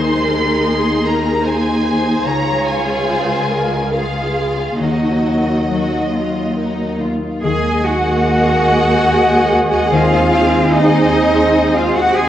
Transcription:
Already playing: D#2 D#3 G#3 D#4 G#4 C5 C6
0.13 G#3
0.27 A#4
0.40 D#4
0.66 G#4
0.92 D#4
1.05 A#4 A#5
1.18 G#4
1.44 D#4 C5 G#5
1.72 G#4
1.86 C5
1.99 D#4
2.25 C#2 C#3 F4 G#4 C#5 A#5
2.52 G#3
2.66 G#5
2.79 C#4
3.07 F4 C5
3.35 C#4
3.51 A#4
3.64 F4
3.93 F4 G#4 F5
4.22 F4
4.51 C#4
4.80 D#2 D#3 F#3 D#4 F#4 D#5
5.10 A#3
5.39 D#4
5.69 F#3 F#4
5.99 D#4
6.13 F4
6.56 D#4 A#4
7.00 F4
7.15 D#4
7.43 D#2 D#3 G#3 A#3 G#4 D#5 G#5
7.65 A#3
7.85 D#4 F#4 F#5
8.07 G#4
8.27 A#4
8.49 D#5
8.69 G#5
8.89 A#5
9.10 G#5
9.30 D#5
9.50 A#4
9.71 G#4
9.91 D#3 C4 F4 C5 F5
10.12 C4
10.32 D#4
10.53 G#4
10.73 D#4 C5 D#5
10.93 D#5
11.14 G#5
11.34 C6
11.55 G#5
11.75 F4 D#5 F5
11.95 F#4 C5 F#5
12.15 G#4 G#5

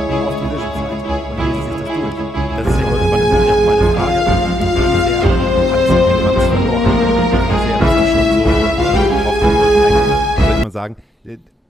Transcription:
Already playing: G#3 E4 C#5
0.09 C#2 E4 G#4
0.25 C#2 E4
0.30 G#4
0.41 C#2 E4 G#4
0.57 C#2 E4 G#4
0.74 C#2 E4 G#4
0.89 C#2 E4 G#4
1.05 C#2 E4 G#4
1.37 C#2 E4 G#4
1.54 C#2 E4 G#4
1.70 C#2 E4 G#4
1.85 C#2 E4 G#4
2.02 C#2 E4 G#4
2.18 C#2 E4 G#4
2.34 C#2 E4 G#4
2.50 C#2 E4 G#4
2.64 F2 C3 F3 G#4 G#5, taiko
2.69 F1 F2
2.81 G#3 C4
2.85 F2
2.97 F1 F2 F3 G#3
3.13 F2 G#3 C4
3.29 F1 F2 C3 F3, taiko
3.45 F2 G#3 C4
3.62 F1 F2 F3 G#3
3.79 F2 C3 F3, taiko
3.95 F1 F2 G#3 C4 F4 F5
4.26 F1 F2 C3 F3, taiko
4.43 F2 G#3 C4
4.59 F1 F2 F3 G#3 F4 F5
4.75 F2 C3 F3, taiko
4.91 F1 F2 G#3 C4
5.22 F1 F2 C3 F3 C4 C5, taiko
5.39 F2 G#3 C4
5.55 F1 F2 F3 G#3
5.73 F2 G#3 C4
5.88 F1 F2 C3 F3, taiko
6.04 F2 G#3 C4
6.19 F1 F2 F3 G#3
6.35 F2 C3 F3, taiko
6.52 F1 F2 G#3 A#3 C4 A#4
6.85 F1 F2 C3 F3, taiko
7.01 F2 G#3 C4
7.16 F1 F2 F3 G#3
7.31 F2 C3 F3, taiko
7.48 F1 F2 G#3 C4 G#4
7.80 C#2 C#3 E3 E4 E5, taiko
7.96 C#2 G#3 C#4
8.12 C#2 E3 G#3
8.28 C#2 G#3 C#4
8.44 C#2 C#3 E3 E4 E5, taiko
8.61 C#2 G#3 C#4
8.77 C#2 E3 G#3 F4 F5
8.93 C#2 C#3 E3 G4 G5, taiko
9.09 C#2 G#3 C#4 G#4 G#5
9.41 C#2 C#3 E3, taiko
9.57 C#2 G#3 C#4
9.73 C#2 E3 G#3
9.89 C#2 C#3, taiko
9.93 E3
10.05 C#2 G#3
10.09 C#4
10.37 C#2 C#3 E3 E4 E5, taiko
10.54 C#2 G#3 C#4

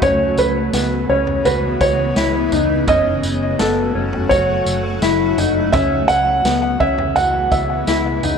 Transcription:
Already playing: C#3
0.02 C#2 E3 G#3 B3 C#4 C#5, kick, floor tom, tambourine
0.37 C#2 B4, tambourine
0.73 C#2 B3, snare, tambourine
1.09 C#2 C#4 C#5
1.27 floor tom
1.45 C#2 F#4 B4, floor tom, tambourine
1.80 C#2 C#5, kick, tambourine
2.16 C#2 E4, snare, tambourine
2.52 C#2 D#4, floor tom, tambourine
2.88 F#1 F#3 A3 C#4 F#4 D#5, kick, floor tom, tambourine
3.23 F#1, tambourine
3.59 F#1 B3 A4, snare, tambourine
3.95 F#1 C#4
4.13 floor tom
4.29 F#1 F#4 C#5, kick, floor tom, tambourine
4.66 F#1, tambourine
5.02 F#1 E4, snare, tambourine
5.37 F#1 D#4, floor tom, tambourine
5.72 C#2 C#3 E3 G#3 B3 C#4 E5, kick, floor tom, tambourine
6.08 C#2 F#5, tambourine
6.44 C#2 B3, snare, tambourine
6.80 C#2 C#4 E5, kick
6.98 floor tom
7.16 C#2 F#4 F#5, floor tom, tambourine
7.52 C#2 E5, kick, tambourine
7.87 C#2 E4, snare, tambourine
8.23 C#2 D#4, floor tom, tambourine

